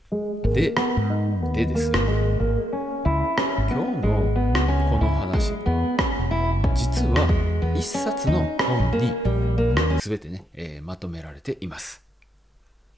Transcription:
0.11 G#3
0.44 G#1 A#3
0.77 B3, cross-stick
0.96 G#2
1.10 D#4
1.42 D#2 B3
1.75 A#3
1.94 G#1, cross-stick
2.07 G#3
2.40 G#1 A#3
2.72 C#4
3.05 C#2 E4
3.38 C#4, cross-stick
3.57 G#1
3.70 B3
4.03 G#1 G#3
4.36 B3
4.55 C#2, cross-stick
4.68 C#4
5.01 C#2 E4
5.33 G#3, kick
5.66 E2 B3
5.98 C#4, kick, cross-stick
6.19 E1
6.31 E4
6.64 B1 C#4, kick
6.96 B3
7.16 E2, cross-stick
7.29 G#3, kick
7.62 E2 B3
7.94 C#4
8.27 D#2 D#4
8.59 C#4, cross-stick
8.79 A#1
8.93 A#3
9.25 A#1 G3
9.58 A#3
9.77 D#2, cross-stick
9.90 C#4

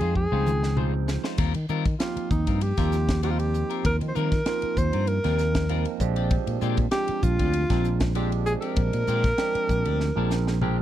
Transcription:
Already playing: F3 G#3 C4 D#4 G#4 G5
0.01 F2 D#4 F4 C5, ride
0.15 G#4, muted clean electric guitar stroke, kick
0.31 C#2 F3 G3 G#3 C4 D#4 F4 C5 G5
0.46 hi-hat pedal, mid tom
0.63 muted clean electric guitar stroke, snare
0.76 F3 G3 G#3 C4 D#4 F4 C5 G5, mid tom
0.94 muted clean electric guitar stroke
1.08 muted clean electric guitar stroke, snare, hi-hat pedal
1.24 D#4 F4 C5, snare
1.38 D#2 G3 C4 F4 A#4, kick, crash, ride
1.54 D#3, muted clean electric guitar stroke, ride
1.68 D#3 G3 C4 F4 A#4, hi-hat pedal
1.85 muted clean electric guitar stroke, kick, ride
1.99 F3 A#3 C4 D#4 F4 G4, snare, ride
2.16 muted fretless electric bass stroke, muted clean electric guitar stroke, ride
2.31 D#2 D#4, muted clean electric guitar stroke, kick, hi-hat pedal
2.47 G2 C4 F4 A#4, kick, ride
2.61 G4, muted clean electric guitar stroke, ride
2.77 D#2 F3 G3 A#3 C4 D#4 F4 A#4, kick, snare, ride
2.92 snare, hi-hat pedal
3.09 muted clean electric guitar stroke, kick, snare, ride
3.23 F3 G3 A#3 C4 D#4 F4 G4 A#4, ride
3.30 F4
3.39 G4, ride
3.54 muted clean electric guitar stroke, hi-hat pedal
3.70 C4 F4 A#4, ride
3.85 D#2 A#4, kick, ride
4.01 D#3, muted clean electric guitar stroke, ride
4.08 C5
4.15 D#3 G3 C4 F4 A#4, hi-hat pedal
4.32 muted clean electric guitar stroke, kick, snare, ride
4.46 F3 A#3 C4 D#4 F4, snare, ride
4.62 muted clean electric guitar stroke, muted fretless electric bass stroke, ride
4.77 D#2 C5, muted clean electric guitar stroke, kick, hi-hat pedal
4.93 G2 C4 F4 A#4, ride
5.07 A#4, muted clean electric guitar stroke, ride
5.24 D#2 F3 G3 A#3 C4 D#4 F4 A#4, snare, ride
5.38 snare, hi-hat pedal
5.55 muted clean electric guitar stroke, kick, snare, ride
5.69 F3 G3 A#3 C4 D#4 F4 A#4, ride
5.85 muted clean electric guitar stroke, ride
6.00 A#1 F3 G#3 C4 D4 G4, muted clean electric guitar stroke, kick, hi-hat pedal
6.16 C4 D4 G4, ride
6.31 kick, ride
6.47 A#2, muted clean electric guitar stroke, ride
6.61 A#2 G#3 C4 D4 G4, hi-hat pedal
6.77 muted clean electric guitar stroke, kick, ride
6.91 F3 G#3 C4 D4 G4, snare, ride
7.08 muted fretless electric bass stroke, muted clean electric guitar stroke, ride
7.22 A#1 F4, muted clean electric guitar stroke, kick, hi-hat pedal
7.39 D2 C4 D4 G4, kick, ride
7.53 muted clean electric guitar stroke, ride
7.69 A#1 F3 G#3 C4 D4 G4 A#4, kick, snare, ride
7.84 hi-hat pedal
8.00 muted clean electric guitar stroke, kick, snare, ride
8.15 F3 G#3 C4 D4 G4, ride
8.32 muted clean electric guitar stroke, ride
8.46 G#4, muted clean electric guitar stroke, hi-hat pedal
8.61 C4 D4 G4 A#4, ride
8.76 A#1, kick, ride
8.93 A#2, muted clean electric guitar stroke, ride
9.07 A#2 G#3 C4 D4 G4, hi-hat pedal
9.24 muted clean electric guitar stroke, kick, snare, ride
9.38 F3 G#3 C4 D4 G4, snare, ride
9.55 muted fretless electric bass stroke, muted clean electric guitar stroke, ride
9.69 A#1, muted clean electric guitar stroke, kick, hi-hat pedal
9.85 D2 C4 D4 G4, ride
10.00 muted clean electric guitar stroke, snare
10.16 A#1 F3 G#3 C4 D4 G4 A#4
10.31 snare, hi-hat pedal
10.47 muted clean electric guitar stroke, snare
10.61 F3 G#3 C4 D4 G4 A#4, mid tom

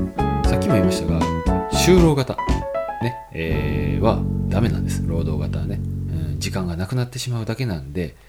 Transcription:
0.16 C#2 F#3 A3 C#4 E4 G#4 A4 G#5, closed hi-hat
0.44 F#2 F#4 A4 C#5 F#5, kick, closed hi-hat
0.68 F#3 A3 C#4 E4 A4 C#5 E5, muted fingered electric bass stroke, closed hi-hat
0.84 F#3
0.94 F#3 A3 C#4 E4 A4, muted fingered electric bass stroke, closed hi-hat
1.08 E2
1.21 B4 B5, snare, closed hi-hat
1.45 F#2 F#3 A3 C#4 E4 A4 E5 F#5 A5, kick, closed hi-hat
1.71 C#2 F#3 A3 C#4 E4 G#4 A4 E5 F#5 A5, closed hi-hat
1.97 F#1 C#4 E4 F#4, kick, snare
2.38 B5
2.47 F#1 C#4 E4 F#4 A5, kick, snare
2.62 C#5
2.74 E5
2.88 G#5
3.01 A5
3.47 F#3 A3 C#4
3.51 F#1 E4 A4

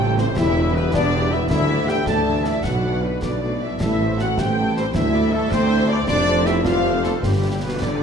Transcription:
Already playing: A1 A2 E3 G3 C4 E4 G4 C5 G5 C6
0.00 A3 E4 A4 G5
0.09 E5
0.17 G3 C4 G4 C5, snare
0.28 E4
0.35 E1 E2 E3 B3 E4 G4 E5, concert bass drum, snare
0.46 B3
0.55 G3 G4 B4
0.66 G4
0.74 E3 B3 E4 G4 B4
0.85 E5
0.93 E1 E2 G3 D4 G4 B4 D5 G5, concert bass drum, snare
1.04 B5
1.13 E3 E4 G4
1.23 E5
1.30 G3 E4 G4 B4 E5
1.42 E4
1.49 D2 D3 E3 D4 E4 E5, concert bass drum, snare
1.60 A3
1.70 D3 D4 E4 D5
1.79 A4
1.87 E3 E4 G4 D5 E5 G5, snare
1.97 E5
2.06 D2 D3 D4 A4 D5 A5, concert bass drum, snare
2.16 D6
2.25 E3 E4 E5 A5
2.35 E3 E5
2.44 D3 D4 E4 A4 D5 E5, snare
2.56 E4
2.64 B1 B2 D3 F#3 D4 F#4 B4 F#5, concert bass drum, snare
2.75 F#3
2.84 F#3 B3 D4 D5
2.94 F#4
3.03 D3 B3 D4 B4 D5
3.13 F#4
3.22 B1 B2 F#3 B3 D4 D5 F#5, concert bass drum, snare
3.33 D6
3.42 A3 B4 F#5
3.52 D5
3.60 G3 E4 F#4 D5 E5
3.72 D4
3.80 A1 A2 A3 E4 A4 E5, concert bass drum, snare, crash
3.92 E3
4.00 G3 A3 G4 C5
4.10 G4
4.17 G3 A3 C4 E4 F#4 A4 C5 F#5, snare
4.30 A4
4.37 A1 A2 G3 G4 C5 G5, concert bass drum, snare
4.48 C6
4.57 A3 E4 A4 G5
4.67 A4
4.75 G3 C4 G4 C5, snare
4.86 A3
4.95 D2 D3 E3 E4 E5, concert bass drum, snare
5.05 D4
5.14 A3 D4 D5
5.32 E3 A3 E4 A4 D5 E5
5.43 A4
5.50 D2 A3 C4 D4 C5 D5 A5, concert bass drum, snare
5.63 D6
5.68 E3 E4 E5 A5
5.81 A4
5.88 E3 A3 D4 D5
6.00 D4
6.06 F1 F2 A3 D4 G4 C5 D5, concert bass drum, snare
6.18 C3
6.28 A3
6.37 G4
6.45 G3 A3 E4 C5 E5, snare
6.56 A4
6.62 A3 F4 G4 C5 F5 G5, concert bass drum, snare
6.76 C6
6.84 G5
6.95 A4
7.02 G3 A3 G4 A4, snare
7.14 A3
7.22 G1 G2 G3 G4 B4, concert bass drum, snare
7.34 D3
7.43 G3
7.53 G4
7.61 B2 G3 B3 B4
7.72 G4
7.81 D3 D4 D5, concert bass drum, snare
7.91 B5

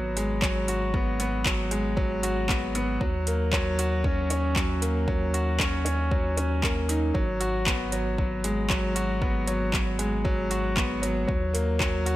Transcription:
Already playing: G#1 F#3 B3 F#4
0.17 G#3, closed hi-hat
0.42 F#3, kick, clap
0.68 F#4, closed hi-hat
0.94 B3, kick
1.20 B3, closed hi-hat
1.45 F#3, kick, clap
1.71 G#3, closed hi-hat
1.97 F#3, kick
2.23 F#4, closed hi-hat
2.49 B3, kick, clap
2.75 B3, closed hi-hat
3.01 D#2 F#3, kick
3.27 A#3, closed hi-hat
3.53 F#3, kick, clap
3.79 F#4, closed hi-hat
4.04 C#4, kick
4.30 C#4, closed hi-hat
4.56 F#3, kick, clap
4.81 A#3, closed hi-hat
5.08 F#3, kick
5.34 F#4, closed hi-hat
5.59 C#4, kick, clap
5.85 C#4, closed hi-hat
6.11 F#3, kick
6.37 C#4, closed hi-hat
6.63 A#3, kick, clap
6.89 D#4, closed hi-hat
7.14 G#1 F#3, kick
7.40 F#4, closed hi-hat
7.66 B3, kick, clap
7.92 F#3, closed hi-hat
8.18 F#3, kick
8.44 G#3, closed hi-hat
8.70 F#3, kick, clap
8.95 F#4, closed hi-hat
9.22 B3, kick
9.47 F#3, closed hi-hat
9.73 F#3, kick, clap
9.99 G#3, closed hi-hat
10.25 F#3, kick
10.50 F#4, closed hi-hat
10.76 B3, kick, clap
11.02 F#3, closed hi-hat
11.27 D#2 F#3, kick
11.54 A#3, closed hi-hat
11.79 F#3, kick, clap
12.06 F#4, closed hi-hat

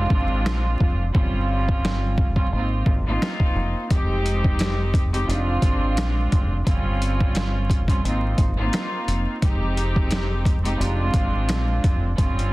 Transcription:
Already playing: G#3 C4 D4 F4
0.10 G#1, kick
0.45 A#1, snare
0.81 F1, kick
1.13 G1 G3 C4 C#4 F4, kick
1.69 kick
1.85 snare
2.18 kick
2.36 G3 C4 C#4 F4, kick
2.52 G#1 A#3 C4 D#4 F4
2.86 G#1, kick
3.06 A#3 C4 D#4 F4
3.22 snare
3.40 kick
3.55 F1
3.91 F1 G#3 C4 D#4 G4, kick, closed hi-hat
4.26 closed hi-hat
4.44 kick
4.59 snare, closed hi-hat
4.94 kick, closed hi-hat
5.13 G#3 C4 D#4 G4, closed hi-hat
5.25 F1 G#3 C4 D4 F4
5.29 closed hi-hat
5.62 G#1, kick, closed hi-hat
5.97 A#1, snare, closed hi-hat
6.32 F1, kick, closed hi-hat
6.65 G1 G3 C4 C#4 F4, kick, closed hi-hat
7.02 closed hi-hat
7.20 kick
7.35 snare, closed hi-hat
7.70 kick, closed hi-hat
7.88 G3 C4 C#4 F4, kick, closed hi-hat
8.04 G#1 A#3 C4 D#4 F4, closed hi-hat
8.38 G#1, kick, closed hi-hat
8.58 A#3 C4 D#4 F4
8.73 snare, closed hi-hat
9.08 F1, closed hi-hat
9.42 F1 G#3 C4 D#4 G4, kick, closed hi-hat
9.77 closed hi-hat
9.96 kick
10.11 snare, closed hi-hat
10.45 kick, closed hi-hat
10.64 G#3 C4 D#4 G4, closed hi-hat
10.77 F1 G#3 C4 D4 F4, closed hi-hat
11.14 G#1, kick, closed hi-hat
11.49 A#1, snare, closed hi-hat
11.84 F1, kick, closed hi-hat
12.17 G1 G3 C4 C#4 F4, kick, closed hi-hat
12.39 closed hi-hat

